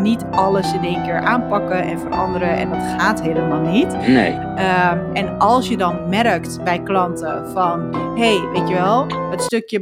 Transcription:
Already playing: C2 G2 E3 C4 E4 B4 C5
0.05 E3
0.21 G2
0.33 A1 A5
0.50 E2
0.64 E3 G5
0.81 C4
0.95 E4 F#5
1.11 C4
1.23 E4 E5
1.41 C4
1.54 E4 C5
1.70 C4
1.84 E3
1.98 E2
2.12 B1 A5
2.28 F#2
2.43 F#3 G5
2.59 B3
2.74 D#4 F#5
2.89 F#4
3.04 D#4 E5
3.22 B3
3.36 F#4 B4
3.51 D#4 D#5
3.65 F#3 E5
3.82 F#2 F#5
3.94 C2 G5
4.13 G2
4.26 E3 F#5
4.43 G3
4.57 A1 E5
4.75 E2
4.89 F#3 D5
5.08 C4
5.22 B1 D#5
5.40 F#2
5.57 F#3
5.74 B3
5.90 E2 D#5
6.09 B2
6.25 E3
6.43 B3
6.60 G4 E5
6.78 E4
6.95 B4
7.13 E4
7.28 G4 E5 E6
7.46 B3
7.63 E3 D5 D6
7.81 B2
7.94 A1 E3 C4 E4 C5 C6
8.26 B4 B5
8.55 A1 E3 C4 E4 A4 A5
9.12 C5 C6
9.38 B4 B5

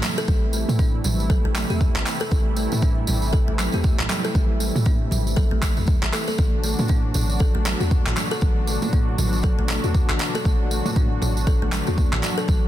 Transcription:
Already playing: C3 E3 G3 A3 E4
0.02 clap, tambourine, high conga, low conga
0.18 A4, tambourine
0.28 A1 A3, kick, tambourine, low conga
0.53 A3, tambourine
0.68 A2, mid tom, tambourine, high conga
0.79 D4, kick, tambourine
1.04 A1 G3, mid tom, tambourine, low conga
1.20 tambourine
1.30 A4, kick, tambourine, high conga, low conga
1.44 A1 A3
1.55 clap, tambourine, high conga, low conga
1.70 E2 G4, tambourine
1.81 kick, tambourine
1.96 A1 E3, clap, high conga
2.06 clap, tambourine
2.20 A4, tambourine, high conga
2.31 A1 A3, kick, tambourine
2.56 A3, tambourine
2.72 A2, mid tom, tambourine, high conga
2.82 D4, kick, tambourine
3.07 A1 G3, mid tom, tambourine
3.22 tambourine
3.33 A4, kick
3.48 A1 A3
3.59 clap, tambourine, low conga
3.72 E2 G4, tambourine, high conga
3.84 kick, tambourine
3.99 A1 E3, clap, mid tom
4.09 clap, tambourine, high conga, low conga
4.25 A4, tambourine
4.35 A1 A3, kick, tambourine, low conga
4.60 A3, tambourine
4.75 A2, mid tom, tambourine, high conga
4.86 D4, kick, tambourine
5.11 A1 G3, mid tom, tambourine, low conga
5.27 tambourine
5.36 A4, kick, tambourine, high conga, low conga
5.51 A1 A3
5.62 kick, clap, tambourine, high conga, low conga
5.77 E2 A3, tambourine
5.86 kick, tambourine
6.03 A1 E3, clap, high conga
6.13 A4, clap, tambourine
6.27 A4, tambourine, high conga
6.38 A1 B2 D3 F#3 A3 D4 F#4, kick, tambourine
6.63 A3, tambourine
6.79 A2, mid tom, tambourine, high conga
6.88 D4, kick, tambourine
7.14 A1 F#3, mid tom, tambourine
7.30 tambourine
7.39 A4, kick, tambourine
7.55 A1 A3
7.65 clap, tambourine, low conga
7.80 E2 F#4, tambourine, high conga
7.91 kick, tambourine
8.06 A1 E3, clap, mid tom
8.17 clap, tambourine, high conga, low conga
8.31 A4, tambourine
8.41 A1 A3, kick, tambourine, low conga
8.67 A3, tambourine
8.82 A2, mid tom, tambourine, high conga
8.93 D4, kick, tambourine
9.18 A1 F#3, mid tom, tambourine, low conga
9.33 tambourine
9.43 A4, kick, tambourine, high conga, low conga
9.59 A1 A3
9.68 clap, tambourine, high conga, low conga
9.84 E2 F#4, tambourine
9.95 kick, tambourine
10.08 A1 E3, clap, high conga
10.19 clap, tambourine
10.35 A4, tambourine, high conga
10.45 A1 A3, kick, tambourine
10.71 A3, tambourine
10.85 A2, mid tom, tambourine, high conga
10.96 D4, kick, tambourine
11.22 A1 F#3, mid tom, tambourine
11.37 tambourine
11.47 A4, kick, tambourine
11.62 A1 A3
11.72 clap, tambourine, low conga
11.87 E2 F#4, tambourine, high conga
11.98 kick, tambourine
12.12 A1 E3, clap, mid tom
12.23 clap, tambourine, high conga, low conga
12.38 A4, tambourine
12.48 A1 A3, kick, tambourine, low conga

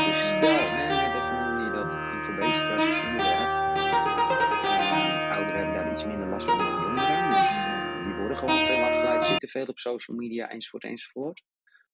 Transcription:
Already playing: D#2 A#2 D#3 D#4
0.42 F4
0.59 D#2
0.90 G4
1.21 A#2
1.82 D#3
2.41 D#4
2.45 D#3
2.78 F4
3.04 D#2
3.19 G4
3.66 A#2
3.75 G4
3.92 A#4
4.06 G#4
4.18 A#4
4.30 D#3 C5
4.40 A#4
4.51 G#4
4.63 G4
4.79 F4
4.91 D#3 D#4
5.54 D#2
6.16 A#2
6.48 A#4
6.59 G#4
6.77 D#3
6.97 G4
7.31 F#4
7.39 D#3
7.47 F4
8.02 D#2
8.48 D#4
8.64 A#2
9.22 F4
9.27 D#3

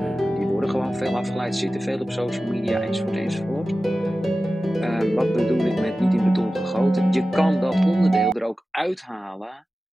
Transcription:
Already playing: E2 G3 E4 A4
0.00 B2
0.19 G4
0.41 G3
0.63 G3 E4
0.85 B2
1.05 G3 E5
1.28 B2
1.47 G3 E4
1.67 G3
2.07 B2
2.28 G3 E4 D5
2.47 G3
2.67 A2 C#5
2.87 G3
3.08 G3 E4
3.27 E3
3.66 G3
3.84 G3 E4 B4
4.05 E3
4.24 G3 C#5
4.44 E3
4.63 G3 E4
4.75 B4
4.82 G3
5.01 A4
5.20 E3 B4
5.38 G3 E4 C#5
5.59 G3 E5
5.71 E5
5.77 D3 D5
5.98 F#3
6.18 F#3 C4
6.38 C4
6.55 C5
6.76 F#3
6.96 F#3 C4
7.15 C4
7.33 F#3 D5
7.53 C4
7.72 F#3 C4 E5
7.93 F#3
8.13 F#5

